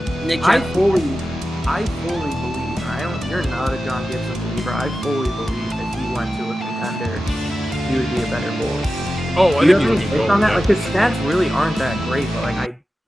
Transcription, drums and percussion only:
0.07 kick loud
0.07 ride medium
0.29 ride medium
0.52 ride medium
0.74 ride medium
0.96 snare loud
0.96 ride medium
1.19 ride medium
1.42 ride loud
1.64 kick medium
1.64 ride medium
1.86 kick loud
1.86 ride medium
2.09 ride medium
2.32 ride medium
2.54 ride medium
2.77 snare loud
2.77 ride medium
2.99 ride medium
3.21 ride medium
3.44 kick medium
3.44 ride medium
3.66 kick loud
3.66 ride medium
3.90 ride medium
4.12 ride medium
4.35 ride medium
4.57 snare loud
4.57 ride medium
4.80 ride medium
5.03 ride loud
5.25 kick medium
5.25 ride medium
5.48 kick loud
5.48 ride medium
5.70 ride medium
5.93 ride loud
6.15 ride medium
6.83 snare medium
7.05 mid tom medium
7.16 floor tom medium
7.27 kick loud
7.27 crash loud
7.27 crash medium
7.72 crash medium
8.17 snare loud
8.17 crash medium
8.62 crash medium
8.84 kick loud
8.84 crash loud
9.07 crash medium
9.52 crash medium
9.97 snare loud
9.97 crash medium
10.42 crash medium
10.64 kick loud
10.87 crash medium
11.32 crash medium
11.76 snare loud
11.76 crash medium
12.22 crash medium

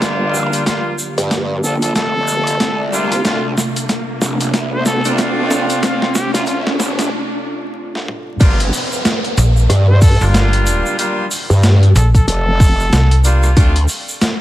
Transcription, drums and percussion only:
0.02 kick loud
0.02 snare medium
0.02 closed hi-hat medium
0.02 shaker soft
0.34 shaker medium
0.53 closed hi-hat medium
0.53 shaker medium
0.66 kick medium
0.66 snare medium
0.66 closed hi-hat medium
0.66 shaker soft
0.99 shaker loud
1.18 closed hi-hat medium
1.18 shaker medium
1.31 kick medium
1.31 snare medium
1.31 closed hi-hat medium
1.31 shaker soft
1.64 shaker loud
1.82 closed hi-hat medium
1.82 shaker medium
1.95 kick loud
1.95 snare medium
1.95 closed hi-hat medium
1.95 shaker soft
2.28 shaker loud
2.47 closed hi-hat medium
2.47 shaker medium
2.60 kick loud
2.60 snare medium
2.60 closed hi-hat medium
2.60 shaker soft
2.93 shaker loud
3.12 cross-stick soft
3.12 closed hi-hat medium
3.12 shaker soft
3.25 kick loud
3.25 snare medium
3.25 closed hi-hat medium
3.25 shaker soft
3.58 snare medium
3.58 shaker medium
3.76 closed hi-hat medium
3.76 shaker medium
3.89 kick loud
3.89 snare medium
3.89 closed hi-hat medium
3.89 shaker soft
4.22 snare medium
4.22 shaker medium
4.41 closed hi-hat medium
4.41 shaker medium
4.54 kick loud
4.54 snare medium
4.54 closed hi-hat medium
4.54 shaker soft
4.86 snare medium
4.86 shaker loud
5.05 closed hi-hat medium
5.05 shaker medium
5.18 kick medium
5.18 snare medium
5.18 closed hi-hat medium
5.18 shaker soft
5.51 snare medium
5.51 shaker medium
5.70 closed hi-hat medium
5.70 shaker medium
5.83 kick loud
5.83 snare medium
5.83 closed hi-hat medium
5.83 shaker soft
6.02 snare medium
6.15 snare loud
6.15 shaker medium
6.35 snare medium
6.35 closed hi-hat medium
6.35 shaker medium
6.46 kick loud
6.46 closed hi-hat medium
6.46 shaker soft
6.67 snare medium
6.80 snare loud
6.80 shaker medium
6.99 snare medium
6.99 closed hi-hat medium
6.99 shaker medium
7.95 snare medium
8.08 mid tom medium
8.40 kick loud
8.40 closed hi-hat medium
8.40 crash loud
8.40 shaker soft
8.60 closed hi-hat medium
8.73 open hi-hat medium
8.73 shaker medium
8.92 shaker medium
9.05 snare loud
9.05 closed hi-hat medium
9.05 shaker soft
9.24 closed hi-hat soft
9.37 closed hi-hat medium
9.37 shaker loud
9.57 shaker medium
9.70 cross-stick medium
9.70 closed hi-hat medium
9.70 shaker soft
10.02 kick loud
10.02 open hi-hat medium
10.02 shaker loud
10.21 shaker medium
10.34 snare loud
10.34 closed hi-hat medium
10.34 shaker soft
10.53 closed hi-hat medium
10.66 closed hi-hat medium
10.66 shaker loud
10.86 shaker soft
10.99 closed hi-hat medium
10.99 shaker soft
11.31 open hi-hat medium
11.31 shaker medium
11.50 shaker medium
11.63 snare loud
11.63 closed hi-hat medium
11.63 shaker soft
11.83 closed hi-hat soft
11.96 closed hi-hat medium
11.96 shaker medium
12.15 kick medium
12.15 closed hi-hat soft
12.15 shaker medium
12.28 closed hi-hat medium
12.28 shaker soft
12.60 kick loud
12.60 open hi-hat medium
12.60 shaker medium
12.80 shaker medium
12.93 snare loud
12.93 closed hi-hat medium
12.93 shaker soft
13.11 closed hi-hat medium
13.24 closed hi-hat medium
13.24 shaker medium
13.43 cross-stick soft
13.43 shaker medium
13.57 kick loud
13.57 closed hi-hat medium
13.57 shaker soft
13.76 closed hi-hat medium
13.88 open hi-hat medium
13.88 shaker medium
14.08 shaker medium
14.21 snare loud
14.21 closed hi-hat medium
14.21 shaker soft

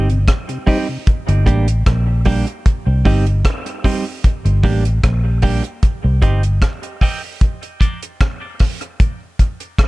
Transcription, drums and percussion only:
0.10 closed hi-hat soft
0.28 kick loud
0.28 cross-stick loud
0.28 closed hi-hat medium
0.49 closed hi-hat soft
0.67 kick medium
0.67 open hi-hat medium
1.07 kick loud
1.07 closed hi-hat medium
1.28 closed hi-hat medium
1.46 kick medium
1.46 closed hi-hat medium
1.68 closed hi-hat medium
1.86 kick loud
1.86 cross-stick loud
1.86 closed hi-hat medium
2.25 kick medium
2.25 open hi-hat medium
2.47 closed hi-hat soft
2.66 kick loud
2.66 closed hi-hat medium
3.05 kick medium
3.05 open hi-hat medium
3.27 closed hi-hat medium
3.45 kick loud
3.45 cross-stick loud
3.45 closed hi-hat medium
3.66 closed hi-hat medium
3.84 kick medium
3.84 open hi-hat medium
4.24 kick loud
4.24 closed hi-hat medium
4.46 closed hi-hat soft
4.64 kick medium
4.64 open hi-hat medium
4.85 closed hi-hat medium
5.04 kick loud
5.04 cross-stick loud
5.04 closed hi-hat medium
5.42 kick loud
5.42 open hi-hat medium
5.64 closed hi-hat medium
5.83 kick loud
5.83 closed hi-hat medium
6.22 kick medium
6.22 closed hi-hat medium
6.43 closed hi-hat medium
6.62 kick loud
6.62 cross-stick loud
6.62 closed hi-hat medium
6.83 closed hi-hat soft
7.01 kick medium
7.01 open hi-hat medium
7.41 kick loud
7.41 closed hi-hat medium
7.63 closed hi-hat soft
7.81 kick medium
7.81 closed hi-hat medium
8.03 closed hi-hat medium
8.21 kick loud
8.21 cross-stick loud
8.21 closed hi-hat medium
8.59 kick loud
8.59 cross-stick medium
8.59 open hi-hat medium
8.81 closed hi-hat soft
9.00 kick loud
9.00 closed hi-hat medium
9.39 kick medium
9.39 closed hi-hat medium
9.60 closed hi-hat medium
9.78 kick loud
9.78 cross-stick loud
9.78 closed hi-hat medium

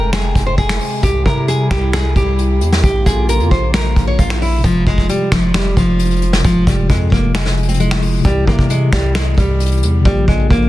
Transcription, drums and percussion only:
0.13 finger snap medium
0.13 snare loud
0.13 closed hi-hat medium
0.35 kick loud
0.35 closed hi-hat medium
0.58 kick loud
0.58 closed hi-hat medium
0.69 finger snap medium
0.69 snare medium
0.81 open hi-hat medium
1.03 kick loud
1.03 closed hi-hat medium
1.26 kick medium
1.48 closed hi-hat medium
1.71 finger snap medium
1.71 kick medium
1.71 snare medium
1.93 finger snap medium
1.93 snare loud
1.93 closed hi-hat medium
2.16 kick loud
2.16 closed hi-hat medium
2.39 closed hi-hat medium
2.61 closed hi-hat medium
2.72 snare medium
2.84 kick loud
2.84 closed hi-hat medium
3.06 kick medium
3.06 closed hi-hat medium
3.29 closed hi-hat medium
3.40 closed hi-hat soft
3.51 kick medium
3.74 finger snap medium
3.74 snare loud
3.74 closed hi-hat medium
3.96 kick medium
3.96 closed hi-hat medium
4.19 kick loud
4.19 closed hi-hat medium
4.30 finger snap medium
4.30 snare medium
4.42 open hi-hat medium
4.64 kick loud
4.64 closed hi-hat medium
4.87 kick medium
4.98 kick medium
5.09 closed hi-hat medium
5.32 finger snap medium
5.32 kick medium
5.32 snare medium
5.54 finger snap medium
5.54 snare loud
5.54 closed hi-hat medium
5.77 kick loud
5.77 closed hi-hat medium
5.99 closed hi-hat medium
6.05 closed hi-hat medium
6.11 closed hi-hat medium
6.16 closed hi-hat soft
6.22 closed hi-hat medium
6.33 snare medium
6.44 kick loud
6.44 closed hi-hat medium
6.67 kick loud
6.67 closed hi-hat medium
6.90 kick loud
6.90 closed hi-hat medium
7.12 kick medium
7.35 finger snap medium
7.35 snare loud
7.35 closed hi-hat medium
7.46 snare medium
7.57 closed hi-hat soft
7.63 closed hi-hat medium
7.68 closed hi-hat medium
7.74 closed hi-hat medium
7.80 closed hi-hat medium
7.91 finger snap medium
7.91 snare medium
8.02 open hi-hat medium
8.25 kick loud
8.25 closed hi-hat medium
8.47 kick medium
8.59 kick medium
8.70 closed hi-hat medium
8.93 finger snap medium
8.93 kick medium
8.93 snare medium
9.15 finger snap medium
9.15 snare loud
9.15 closed hi-hat medium
9.38 kick loud
9.38 closed hi-hat medium
9.60 closed hi-hat medium
9.66 closed hi-hat medium
9.72 closed hi-hat medium
9.77 closed hi-hat soft
9.83 closed hi-hat medium
10.05 kick loud
10.28 kick medium
10.51 kick loud

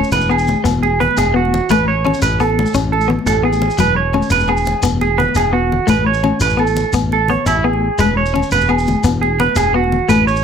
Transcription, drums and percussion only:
0.04 shekere soft
0.12 cajon slap medium
0.12 muted conga medium
0.12 shekere medium
0.21 high conga medium
0.21 shekere soft
0.30 cajon slap soft
0.30 low agogo medium
0.39 shekere soft
0.47 high conga medium
0.47 low conga medium
0.47 shekere soft
0.65 cajon bass medium
0.65 muted conga medium
0.65 low agogo medium
0.65 shekere medium
0.83 cajon slap soft
0.83 high conga medium
1.00 cajon bass medium
1.00 low conga medium
1.11 high conga medium
1.17 cajon slap loud
1.17 muted conga medium
1.17 low agogo medium
1.17 shekere medium
1.35 cajon slap soft
1.45 high conga medium
1.53 cajon slap soft
1.53 low conga loud
1.70 cajon bass medium
1.70 muted conga loud
1.70 high conga loud
1.70 low agogo medium
1.70 shekere medium
1.87 cajon slap soft
2.05 high conga medium
2.05 low conga medium
2.05 low agogo medium
2.14 shekere soft
2.22 cajon slap medium
2.22 muted conga medium
2.22 low conga soft
2.22 shekere medium
2.33 high conga medium
2.40 cajon bass medium
2.40 low agogo medium
2.40 shekere soft
2.50 low conga soft
2.57 cajon slap soft
2.57 high conga medium
2.57 low conga medium
2.66 shekere soft
2.74 cajon bass medium
2.74 muted conga medium
2.74 low agogo medium
2.74 shekere medium
2.93 high conga medium
3.01 shekere soft
3.10 low conga medium
3.19 high conga medium
3.19 low conga soft
3.27 cajon slap medium
3.27 muted conga medium
3.27 low conga soft
3.27 low agogo medium
3.27 shekere medium
3.45 cajon slap soft
3.53 high conga medium
3.53 shekere soft
3.62 cajon slap soft
3.62 low conga medium
3.70 shekere soft
3.78 cajon bass medium
3.78 muted conga medium
3.78 high conga medium
3.78 low conga soft
3.78 low agogo medium
3.78 shekere medium
4.13 cajon slap soft
4.13 high conga loud
4.13 low conga medium
4.13 low agogo medium
4.22 shekere soft
4.30 cajon slap medium
4.30 muted conga medium
4.30 shekere medium
4.40 high conga medium
4.40 shekere soft
4.48 cajon slap soft
4.48 low agogo medium
4.57 shekere soft
4.65 high conga medium
4.65 low conga medium
4.65 shekere soft
4.82 cajon bass medium
4.82 muted conga medium
4.82 low agogo medium
4.82 shekere loud
5.01 cajon slap soft
5.01 high conga medium
5.18 cajon bass medium
5.18 low conga loud
5.29 high conga medium
5.35 cajon slap medium
5.35 muted conga medium
5.35 low agogo medium
5.35 shekere loud
5.54 cajon slap soft
5.71 cajon slap soft
5.71 low conga medium
5.88 cajon bass medium
5.88 muted conga loud
5.88 high conga medium
5.88 low conga soft
5.88 low agogo medium
5.88 shekere medium
6.06 cajon slap soft
6.14 shekere soft
6.23 cajon slap soft
6.23 high conga medium
6.23 low conga medium
6.23 low agogo medium
6.40 cajon slap medium
6.40 muted conga medium
6.40 shekere loud
6.49 high conga medium
6.49 shekere soft
6.59 cajon slap soft
6.59 low agogo medium
6.67 shekere soft
6.76 high conga medium
6.76 low conga medium
6.76 shekere soft
6.93 cajon bass medium
6.93 muted conga medium
6.93 low agogo medium
6.93 shekere loud
7.12 cajon slap soft
7.12 high conga medium
7.28 cajon bass medium
7.28 low conga medium
7.46 cajon slap medium
7.46 muted conga medium
7.46 low agogo medium
7.46 shekere medium
7.65 cajon slap soft
7.73 high conga medium
7.82 cajon slap soft
7.98 cajon bass medium
7.98 muted conga medium
7.98 high conga medium
7.98 low conga soft
7.98 low agogo medium
7.98 shekere medium
8.18 cajon slap soft
8.26 shekere soft
8.35 high conga medium
8.35 low conga medium
8.35 low agogo medium
8.43 shekere soft
8.51 cajon slap medium
8.51 muted conga medium
8.51 shekere medium
8.61 high conga medium
8.61 shekere soft
8.69 cajon slap soft
8.69 low agogo medium
8.78 shekere soft
8.87 high conga medium
8.87 low conga medium
8.87 shekere soft
9.03 cajon bass medium
9.03 muted conga medium
9.03 low agogo medium
9.03 shekere medium
9.22 cajon slap soft
9.22 high conga medium
9.39 cajon bass medium
9.39 low conga medium
9.49 high conga medium
9.56 cajon slap loud
9.56 muted conga medium
9.56 low agogo medium
9.56 shekere medium
9.74 cajon slap soft
9.84 high conga medium
9.92 low conga medium
10.09 cajon bass medium
10.09 muted conga medium
10.09 high conga medium
10.09 low agogo medium
10.09 shekere medium
10.27 cajon slap soft
10.27 shekere soft
10.36 shekere soft

